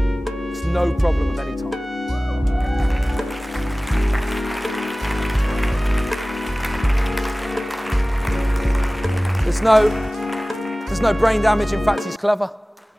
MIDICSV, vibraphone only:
0, 0, Header, 1, 2, 480
1, 0, Start_track
1, 0, Key_signature, 6, "major"
1, 0, Tempo, 731707
1, 644, Time_signature, 4, 2, 24, 8
1, 7977, End_track
2, 0, Start_track
2, 0, Title_t, "Vibraphone"
2, 0, Program_c, 0, 11
2, 0, Control_c, 0, 64, 127
2, 0, Note_on_c, 0, 56, 66
2, 0, Note_on_c, 0, 61, 64
2, 0, Note_on_c, 0, 65, 59
2, 0, Note_on_c, 0, 66, 61
2, 0, Note_on_c, 0, 70, 98
2, 0, Note_on_c, 0, 73, 76
2, 438, Note_off_c, 0, 56, 0
2, 444, Note_off_c, 0, 61, 0
2, 450, Note_off_c, 0, 65, 0
2, 456, Note_off_c, 0, 66, 0
2, 462, Note_off_c, 0, 73, 0
2, 622, Note_on_c, 0, 56, 71
2, 632, Note_on_c, 0, 61, 72
2, 645, Note_on_c, 0, 63, 72
2, 654, Control_c, 0, 64, 0
2, 657, Note_on_c, 0, 66, 64
2, 660, Note_off_c, 0, 70, 0
2, 669, Note_on_c, 0, 71, 82
2, 776, Control_c, 0, 64, 127
2, 1399, Note_off_c, 0, 56, 0
2, 1404, Note_off_c, 0, 61, 0
2, 1410, Note_off_c, 0, 63, 0
2, 1416, Note_off_c, 0, 66, 0
2, 1422, Note_off_c, 0, 71, 0
2, 1583, Note_on_c, 0, 56, 64
2, 1595, Note_on_c, 0, 61, 59
2, 1607, Note_on_c, 0, 63, 65
2, 1619, Note_on_c, 0, 66, 60
2, 1630, Note_on_c, 0, 71, 73
2, 2359, Note_off_c, 0, 56, 0
2, 2365, Note_off_c, 0, 61, 0
2, 2371, Note_off_c, 0, 63, 0
2, 2377, Note_off_c, 0, 66, 0
2, 2383, Note_off_c, 0, 71, 0
2, 2545, Note_on_c, 0, 56, 87
2, 2557, Note_on_c, 0, 59, 82
2, 2567, Note_on_c, 0, 63, 82
2, 2571, Control_c, 0, 64, 0
2, 2580, Note_on_c, 0, 66, 82
2, 2592, Note_on_c, 0, 68, 94
2, 2679, Control_c, 0, 64, 127
2, 3320, Note_off_c, 0, 56, 0
2, 3326, Note_off_c, 0, 59, 0
2, 3331, Note_off_c, 0, 63, 0
2, 3337, Note_off_c, 0, 66, 0
2, 3343, Note_off_c, 0, 68, 0
2, 3502, Note_on_c, 0, 56, 67
2, 3514, Note_on_c, 0, 59, 62
2, 3523, Note_on_c, 0, 63, 65
2, 3537, Note_on_c, 0, 66, 67
2, 3547, Note_on_c, 0, 71, 73
2, 4278, Note_off_c, 0, 56, 0
2, 4284, Note_off_c, 0, 59, 0
2, 4289, Note_off_c, 0, 63, 0
2, 4296, Note_off_c, 0, 66, 0
2, 4301, Note_off_c, 0, 71, 0
2, 4458, Note_on_c, 0, 56, 76
2, 4470, Note_on_c, 0, 61, 65
2, 4482, Note_on_c, 0, 77, 66
2, 4493, Control_c, 0, 64, 0
2, 4493, Note_on_c, 0, 66, 71
2, 4505, Note_on_c, 0, 69, 69
2, 4549, Note_off_c, 0, 69, 0
2, 4549, Note_on_c, 0, 70, 82
2, 4617, Control_c, 0, 64, 127
2, 5236, Note_off_c, 0, 56, 0
2, 5242, Note_off_c, 0, 61, 0
2, 5248, Note_off_c, 0, 77, 0
2, 5254, Note_off_c, 0, 66, 0
2, 5282, Note_off_c, 0, 70, 0
2, 5418, Note_on_c, 0, 56, 68
2, 5430, Note_on_c, 0, 61, 63
2, 5443, Note_on_c, 0, 65, 60
2, 5453, Note_on_c, 0, 66, 62
2, 5466, Note_on_c, 0, 73, 74
2, 6196, Note_off_c, 0, 56, 0
2, 6202, Note_off_c, 0, 61, 0
2, 6209, Note_off_c, 0, 65, 0
2, 6214, Note_off_c, 0, 66, 0
2, 6220, Note_off_c, 0, 73, 0
2, 6384, Note_on_c, 0, 56, 74
2, 6395, Note_on_c, 0, 61, 74
2, 6406, Note_on_c, 0, 77, 65
2, 6413, Control_c, 0, 64, 0
2, 6419, Note_on_c, 0, 66, 65
2, 6429, Note_on_c, 0, 70, 83
2, 6528, Control_c, 0, 64, 127
2, 7159, Note_off_c, 0, 56, 0
2, 7165, Note_off_c, 0, 61, 0
2, 7170, Note_off_c, 0, 77, 0
2, 7177, Note_off_c, 0, 66, 0
2, 7182, Note_off_c, 0, 70, 0
2, 7587, Note_on_c, 0, 56, 65
2, 7599, Note_on_c, 0, 61, 56
2, 7611, Note_on_c, 0, 65, 64
2, 7621, Note_on_c, 0, 66, 58
2, 7634, Note_on_c, 0, 70, 69
2, 7977, Note_off_c, 0, 56, 0
2, 7977, Note_off_c, 0, 61, 0
2, 7977, Note_off_c, 0, 65, 0
2, 7977, Note_off_c, 0, 66, 0
2, 7977, Note_off_c, 0, 70, 0
2, 7977, End_track
0, 0, End_of_file